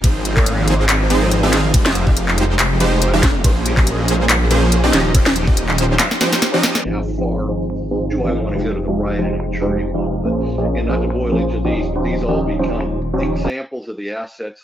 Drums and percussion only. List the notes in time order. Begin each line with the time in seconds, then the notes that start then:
0.04 kick, closed hi-hat, ride
0.25 closed hi-hat
0.37 kick, clap
0.46 closed hi-hat
0.68 closed hi-hat
0.89 clap, closed hi-hat, ride
1.10 closed hi-hat
1.31 closed hi-hat
1.53 snare, closed hi-hat
1.74 kick, closed hi-hat, ride
1.86 snare
1.95 closed hi-hat
2.07 kick
2.17 closed hi-hat
2.28 clap
2.38 closed hi-hat
2.59 clap, closed hi-hat, ride
2.80 closed hi-hat
3.02 closed hi-hat
3.23 kick, snare, closed hi-hat
3.44 kick, closed hi-hat, ride
3.66 closed hi-hat
3.77 kick, clap
3.87 closed hi-hat
4.08 closed hi-hat
4.29 clap, closed hi-hat, ride
4.51 closed hi-hat
4.72 closed hi-hat
4.93 snare, closed hi-hat
5.14 kick, closed hi-hat, ride
5.26 snare
5.36 closed hi-hat
5.47 kick
5.57 closed hi-hat
5.69 clap
5.78 closed hi-hat
5.99 snare, clap, closed hi-hat, ride
6.11 snare
6.21 snare, closed hi-hat
6.33 snare
6.42 snare, closed hi-hat
6.63 snare, closed hi-hat
6.75 snare
6.85 closed hi-hat
7.06 closed hi-hat
7.27 closed hi-hat
7.49 closed hi-hat
7.70 finger snap, closed hi-hat
7.91 closed hi-hat
8.12 closed hi-hat
8.34 closed hi-hat
8.55 closed hi-hat
8.76 closed hi-hat
8.97 closed hi-hat
9.19 closed hi-hat
9.40 finger snap, closed hi-hat
9.61 closed hi-hat
9.83 closed hi-hat
10.04 closed hi-hat
10.25 closed hi-hat
10.46 closed hi-hat
10.68 closed hi-hat
10.89 closed hi-hat
11.10 finger snap, closed hi-hat
11.32 closed hi-hat
11.53 closed hi-hat
11.74 closed hi-hat
11.95 closed hi-hat
12.17 closed hi-hat
12.38 closed hi-hat
12.59 closed hi-hat
12.81 finger snap, closed hi-hat
13.02 closed hi-hat
13.23 closed hi-hat
13.44 closed hi-hat